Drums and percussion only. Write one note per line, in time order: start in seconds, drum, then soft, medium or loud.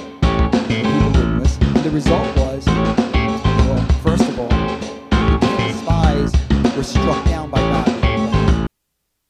0.22 kick medium
0.22 snare soft
0.22 closed hi-hat medium
0.22 muted conga medium
0.39 kick medium
0.52 snare loud
0.52 closed hi-hat medium
0.52 high conga medium
0.70 snare soft
0.70 closed hi-hat medium
0.83 open hi-hat medium
0.83 high conga medium
1.14 kick loud
1.14 closed hi-hat loud
1.14 muted conga medium
1.45 kick loud
1.45 closed hi-hat medium
1.61 kick medium
1.61 snare soft
1.76 snare loud
1.76 closed hi-hat medium
1.76 high conga medium
2.06 kick medium
2.06 snare soft
2.06 closed hi-hat medium
2.06 muted conga soft
2.06 low conga medium
2.23 snare soft
2.37 kick loud
2.37 closed hi-hat medium
2.37 muted conga medium
2.68 closed hi-hat medium
2.68 muted conga medium
2.68 low conga medium
2.84 snare soft
2.97 snare loud
2.97 closed hi-hat medium
2.97 high conga medium
3.14 kick medium
3.28 open hi-hat medium
3.28 high conga medium
3.45 snare soft
3.58 kick loud
3.58 closed hi-hat loud
3.58 muted conga medium
3.76 snare soft
3.89 kick loud
3.89 closed hi-hat medium
4.19 snare loud
4.19 closed hi-hat medium
4.19 high conga medium
4.50 kick medium
4.50 closed hi-hat medium
4.50 low conga medium
4.67 snare soft
4.81 closed hi-hat medium
4.81 muted conga medium
5.12 kick medium
5.12 snare soft
5.12 closed hi-hat medium
5.12 muted conga medium
5.28 kick loud
5.41 snare loud
5.41 closed hi-hat medium
5.41 high conga medium
5.59 snare soft
5.59 closed hi-hat medium
5.72 open hi-hat medium
5.72 high conga medium
6.03 kick loud
6.03 closed hi-hat loud
6.03 muted conga medium
6.34 kick medium
6.34 closed hi-hat medium
6.50 kick medium
6.50 snare soft
6.64 snare loud
6.64 closed hi-hat medium
6.64 high conga medium
6.95 kick medium
6.95 snare soft
6.95 closed hi-hat medium
6.95 muted conga soft
6.95 low conga medium
7.11 snare soft
7.11 closed hi-hat medium
7.26 kick medium
7.26 closed hi-hat medium
7.26 muted conga medium
7.56 closed hi-hat medium
7.56 muted conga medium
7.56 low conga medium
7.73 snare soft
7.86 snare loud
7.86 closed hi-hat medium
7.86 high conga medium
8.03 kick loud
8.17 open hi-hat medium
8.17 high conga medium
8.34 snare soft
8.48 kick loud
8.48 closed hi-hat loud
8.48 muted conga medium